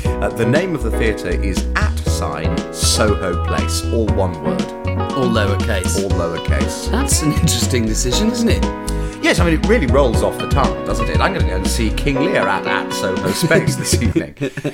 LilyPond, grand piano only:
<<
  \new Staff \with { instrumentName = "Grand piano" } { \time 4/4 \key fis \mixolydian \tempo 4 = 119 << { r1 | r1 | r1 | r1 |
r2. <b' gis''>8 <fis' dis''>8~ | <fis' dis''>8 r2. r8 | r1 | } \\ { <b dis' fis' b'>8 r16 <b dis' fis' b'>8. r16 <b dis' fis' gis'>4. r8. | <b cis' e' gis'>8 r16 <b cis' e' g' gis'>8. r16 <b cis' e' gis'>4. r8. | <ais cis' fis' ais'>8 r16 <ais cis' fis' ais'>8. r16 <ais cis' fis' ais'>4. r8. | <b cis' fis' b'>8. r16 <ais b cis' fis' ais'>4. r4. |
<b dis' gis' ais'>8. r16 <b dis' gis' b'>4. r4. | <cis' dis' fis' b'>8. r16 <cis' dis' fis' cis''>4. r4. | <b cis' fis' b'>8. r16 <b cis' fis' ais''>4. r4. | } >> }
  \new Staff \with { instrumentName = "Grand piano" } { \clef bass \time 4/4 \key fis \mixolydian b,4. r2 r8 | e4. r2 r8 | r1 | r1 |
gis,4. r2 r8 | b,4. r2 r8 | r1 | }
>>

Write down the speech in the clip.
Uh, the name of the theatre is at sign Soho Place, all one word, All lowercase. all lowercase. That's an interesting decision, isn't it? Yes, I mean it really rolls off the tongue, doesn't it? I'm going to go and see King Lear at at Soho Space this evening.